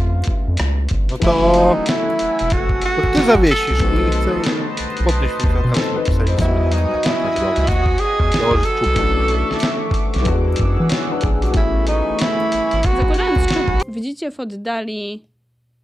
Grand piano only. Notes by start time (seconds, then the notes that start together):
Already playing: A3 B3 C#4 F4 E5
1.20 E3 F#3 A3
1.25 C#4 E4
1.33 F#4
3.78 C3 A3 B3
3.83 D#3 C4 F#4
5.76 C4 A4
5.96 D#4 B4
6.28 D#4 C5
6.38 F#3 B3
6.42 F#4 D#5
8.94 E3 A3 C#4
8.99 D4 F#4
10.21 E3 F#3 B3
10.27 G#3 D4 F#4
10.90 E4 C#5
11.11 D4 B4
11.22 B3 G#4
11.44 F#4
11.51 E3 A3 B3
11.55 C#4 G#4